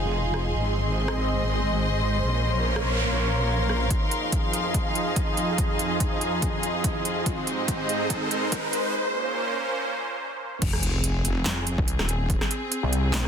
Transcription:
Already playing: F1 F3 D#4 F4 G#4 D#5 F5 C6, downlifter
0.34 cross-stick
0.55 G#1 G#3 C4 C5 D#5
0.86 D#5
1.08 cross-stick
2.23 A#1 A#3 C#4 A#4 C#5, noise sweep
2.45 A#4
2.76 cross-stick
2.99 F5
3.69 cross-stick
3.90 F2 F3 D#4 G#4 D#5, kick, closed hi-hat, riser
4.11 closed hi-hat
4.32 kick, closed hi-hat
4.45 G#4
4.53 closed hi-hat
4.74 kick, closed hi-hat
4.95 closed hi-hat
5.16 kick, closed hi-hat
5.37 closed hi-hat
5.58 kick, closed hi-hat
5.79 closed hi-hat
6.00 kick, closed hi-hat
6.21 closed hi-hat
6.42 kick, closed hi-hat
6.63 closed hi-hat
6.84 kick, closed hi-hat
7.05 closed hi-hat
7.26 G#2 G#3 C4 D#4 C5, kick, closed hi-hat
7.47 D#5, closed hi-hat
7.68 kick, closed hi-hat
7.89 closed hi-hat
8.10 kick, closed hi-hat
8.31 closed hi-hat
8.52 kick, closed hi-hat
8.73 closed hi-hat
8.94 A#2 A#3 C#4 C5
10.62 F1 C4, kick, closed hi-hat, crash, sub drop
10.71 G#4, cross-stick
10.83 closed hi-hat
11.04 closed hi-hat
11.25 closed hi-hat
11.46 F2, snare, clap, closed hi-hat
11.67 closed hi-hat
11.78 C2, kick
11.88 closed hi-hat
11.99 D#1, cross-stick, snare
12.09 closed hi-hat
12.30 kick, closed hi-hat
12.41 cross-stick, snare
12.51 closed hi-hat
12.72 closed hi-hat
12.83 C2
12.93 closed hi-hat
13.14 snare, clap, closed hi-hat

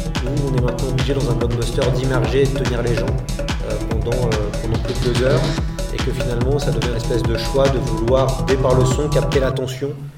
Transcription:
Already playing: E3
0.06 E1 D#3, closed hi-hat
0.16 E3, kick, clap, closed hi-hat
0.26 E1 E3, closed hi-hat, percussion blips
0.37 E1 D#3, open hi-hat
0.47 E1 E4, closed hi-hat
0.58 F#3, kick, closed hi-hat
0.68 E1 E3, closed hi-hat, percussion blips
0.79 E1 E3, open hi-hat
0.89 E1 E3, closed hi-hat
0.99 E3, kick, clap, closed hi-hat
1.10 E1 E3, closed hi-hat, percussion blips
1.20 E1 D#3, open hi-hat
1.31 E1 E4, closed hi-hat
1.41 E3, kick, closed hi-hat, percussion blips
1.51 E1 F#4, clap, closed hi-hat
1.62 E1 E3, open hi-hat
1.72 E1 E3, closed hi-hat
1.83 E3, kick, clap, closed hi-hat, percussion blips
1.93 E1 F#4, closed hi-hat
2.04 E1 D#3, open hi-hat
2.14 E1 E4, closed hi-hat
2.24 E3, kick, closed hi-hat, percussion blips
2.35 E1 E3, closed hi-hat
2.45 E1 F#4, open hi-hat
2.56 E1 E3, closed hi-hat, percussion blips
2.66 F#3, kick, clap, closed hi-hat
2.76 E1 E3, closed hi-hat
2.87 E1 D#3, open hi-hat
2.97 E1 F#3, closed hi-hat, percussion blips
3.08 F#3, kick, closed hi-hat
3.18 E1 E3, closed hi-hat
3.29 E1 F#3, open hi-hat
3.39 E1 D#3, closed hi-hat, percussion blips
3.49 E3, kick, clap, closed hi-hat
3.60 E1 E3, closed hi-hat
3.70 E1 D#3, open hi-hat, percussion blips
3.81 E1 E4, closed hi-hat
3.91 F#3, kick, closed hi-hat
4.01 E1 E3, closed hi-hat
4.12 E1 E3, open hi-hat, percussion blips
4.22 E1 E3, closed hi-hat
4.33 kick, clap, closed hi-hat
4.43 E1 E3, closed hi-hat
4.54 E1 D#3, open hi-hat, percussion blips
4.64 E1 E4, closed hi-hat
4.74 E3, kick, snare, closed hi-hat, reverse cymbal
4.85 E1 F#4, snare, closed hi-hat, percussion blips
4.95 E1 E3, open hi-hat
5.02 E1 D#3, snare, closed hi-hat
5.16 E4, kick, snare, clap, closed hi-hat
5.26 E1 F#3, snare, closed hi-hat, percussion blips
5.37 E1 E3, open hi-hat
5.44 E1 E4, snare, closed hi-hat
5.58 E3, kick, closed hi-hat
5.68 E1 E3, closed hi-hat
5.79 E1 F#4, open hi-hat, percussion blips
5.89 E1 E3, closed hi-hat
5.99 F#3, kick, clap, closed hi-hat
6.10 E1 E3, closed hi-hat
6.20 E1 D#3, open hi-hat, percussion blips
6.31 E1 F#3, closed hi-hat
6.41 F#3, kick, closed hi-hat
6.51 E1 E3, closed hi-hat
6.62 E1 F#3, open hi-hat, percussion blips
6.72 E1 D#3, closed hi-hat
6.83 kick, clap, closed hi-hat
6.93 E1 E3, closed hi-hat, percussion blips
7.04 E1 D#3, open hi-hat
7.14 E1 E4, closed hi-hat
7.24 F#3, kick, closed hi-hat
7.35 E1 E3, closed hi-hat, percussion blips
7.45 E1 E3, open hi-hat
7.56 E1 E3, closed hi-hat
7.66 E3, kick, clap, closed hi-hat
7.77 E1 E3, closed hi-hat, percussion blips
7.87 E1 D#3, open hi-hat
7.97 E1 E4, closed hi-hat
8.08 E3, kick, closed hi-hat, percussion blips
8.18 E1 F#4, clap, closed hi-hat
8.29 E1 E3, open hi-hat
8.39 E1 E3, closed hi-hat
8.49 kick, clap, closed hi-hat, percussion blips
8.60 E1 F#4, closed hi-hat
8.70 E1 D#3, open hi-hat
8.81 E1 E4, closed hi-hat
8.91 E3, kick, closed hi-hat, percussion blips
9.02 E1 E3, closed hi-hat
9.12 E1 F#4, open hi-hat
9.22 E1 E3, closed hi-hat, percussion blips
9.33 F#3, kick, clap, closed hi-hat
9.43 E1 E3, closed hi-hat

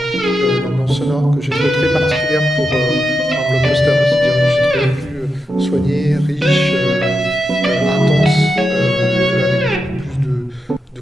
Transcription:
Already playing: A#4
0.14 F#3 C#4 E4 A#4
0.24 G#4
0.89 D3 B3 C#4 A4
1.50 D3 B3 C#4 A4 B4
2.11 D#5
2.57 D#3 B3 C4 A4
2.72 D#5
2.88 D#3 B3 C4 D#4
3.18 D#3 B3 C4 C5
3.33 E5
3.64 E3 B3 D4 A4 D5
4.11 E3 B3 D4 B4
5.48 F#3 B3 C#4 A4
6.41 F#3 B3 C#4 F#4 C#5
7.03 E5
7.49 F#3 B3 C#4 B4
7.65 E5
7.80 F#3 B3 C#4 G#4
7.95 F#3 A3 E4 G#4
8.26 F#5
8.55 F#3 A3 E4 G#4 C#5
9.02 F#3 A3 E4 F#4
10.69 D3 B3 C#4 A4

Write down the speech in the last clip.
l'ambiance sonore que j'ai trouvé très particulière pour euh, un blockbuster. C'est-à-dire que j'ai trouvé plus euh, soigné, riche, euh, intense, avec beaucoup plus de, de